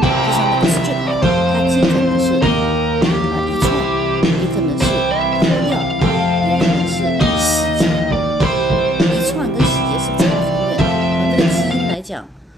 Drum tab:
CC |x-------|--------|--------|--------|
HH |--o-o-o-|o-o-o-o-|o-o-o-o-|o-o-o-o-|
SD |--o---o-|--o---o-|--o---o-|--o---o-|
BD |o---o---|o---o---|o---o---|o--ooo--|

CC |--------|
HH |o-o-o-o-|
SD |--o---o-|
BD |o---o---|